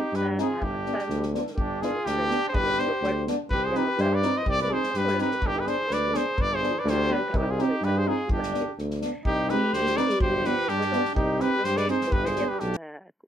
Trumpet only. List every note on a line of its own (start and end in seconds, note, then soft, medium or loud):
0.00 0.17 G4 medium
0.15 0.28 B4 medium
0.40 0.64 G#4 medium
0.63 1.35 G4 medium
1.56 1.83 G4 medium
1.81 2.07 G#4 medium
2.05 2.48 G4 loud
2.49 2.56 C5 medium
2.55 2.81 B4 loud
2.80 3.27 C5 medium
3.50 3.66 B4 medium
3.64 3.78 C5 medium
3.76 4.02 B4 medium
4.01 4.16 C5 medium
4.15 4.39 D5 medium
4.38 4.51 D#5 medium
4.50 4.61 D5 loud
4.62 4.75 D5 medium
4.73 4.99 C5 medium
4.97 5.20 B4 medium
5.21 5.48 B4 medium
5.47 5.61 G4 medium
5.59 5.70 B4 medium
5.68 5.95 C5 medium
5.93 6.18 D5 medium
6.17 6.42 C5 medium
6.41 6.56 D5 medium
6.55 6.81 C5 medium
6.79 6.91 D5 medium
6.90 7.14 C5 medium
7.13 7.39 B4 medium
7.37 7.52 G4 medium
7.50 7.63 G#4 medium
7.61 7.86 G4 medium
7.84 7.99 B4 medium
7.98 8.09 C5 medium
8.08 8.31 G#4 medium
8.32 8.75 G4 medium
9.27 9.52 G4 medium
9.50 9.75 B4 medium
9.74 9.98 C5 medium
9.97 10.21 D5 loud
10.21 10.48 C5 medium
10.46 10.70 B4 medium
10.69 11.15 G4 medium
11.15 11.43 G4 medium
11.42 11.66 B4 medium
11.64 11.79 C5 loud
11.77 11.88 D5 medium
11.90 12.14 C5 medium
12.12 12.27 B4 medium
12.25 12.50 C5 medium
12.49 12.62 B4 medium
12.60 12.77 G4 medium